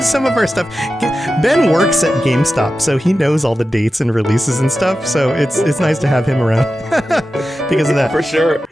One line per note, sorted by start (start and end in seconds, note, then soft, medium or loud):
0.00 0.26 A2 medium
0.00 0.99 C#4 medium
0.00 0.99 E4 soft
0.00 0.26 E5 medium
0.00 0.27 F#5 loud
0.26 0.50 A2 medium
0.26 0.77 E5 loud
0.52 0.76 A2 medium
0.77 1.02 A2 medium
0.77 0.90 G#5 medium
0.90 1.03 F#5 medium
1.02 1.27 C#3 medium
1.02 1.76 C#4 medium
1.02 1.76 E4 medium
1.02 1.28 G#5 loud
1.28 1.53 C#3 medium
1.28 1.54 F#5 loud
1.54 1.80 C#3 medium
1.54 1.67 E5 loud
1.67 1.80 C#5 medium
1.80 2.05 E3 medium
1.80 2.56 B3 medium
1.80 2.56 E4 medium
1.80 2.06 D5 loud
2.06 2.31 E3 medium
2.06 2.33 C#5 loud
2.33 2.59 E3 medium
2.33 2.60 B4 loud
2.59 3.17 A2 medium
2.59 3.26 C#4 medium
2.59 3.26 E4 medium
2.59 3.97 A4 medium
4.25 4.75 A2 medium
4.25 4.50 E4 medium
4.25 4.51 A4 medium
4.51 5.01 A3 medium
4.51 4.64 B4 medium
4.63 4.77 D5 medium
4.76 5.02 A2 medium
4.76 4.89 C#5 medium
4.89 5.02 E5 medium
5.02 5.53 B2 medium
5.02 5.27 B4 medium
5.02 5.28 D5 medium
5.28 5.79 B3 medium
5.28 5.53 C#5 medium
5.28 5.54 E5 medium
5.54 5.80 B2 medium
5.54 5.79 B4 medium
5.54 5.80 D5 medium
5.80 6.31 A2 medium
5.80 6.05 A4 medium
5.80 6.06 C#5 medium
6.06 6.56 A3 medium
6.06 6.30 D5 medium
6.06 6.31 F#5 medium
6.32 6.81 A2 medium
6.32 6.56 C#5 medium
6.32 6.55 E5 medium
6.57 7.06 A3 medium
6.57 7.30 C#5 medium
6.57 7.33 E5 loud
6.83 7.32 A2 medium
7.08 7.33 A3 medium
7.33 7.84 C#3 medium
7.33 7.58 A4 medium
7.33 7.59 C#5 medium
7.59 8.09 C#4 medium
7.59 7.83 B4 medium
7.59 7.84 D5 medium
7.85 8.10 C#3 medium
7.85 7.97 E5 medium
7.97 8.10 G#5 medium
8.10 8.62 D3 medium
8.10 8.23 F#5 medium
8.23 8.36 E5 medium
8.36 8.65 D4 medium
8.36 8.49 D5 medium
8.49 8.62 C#5 medium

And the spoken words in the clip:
some of our stuff. Ben works at GameStop, so he knows all the dates and releases and stuff. So it's it's nice to have him around because of that. for sure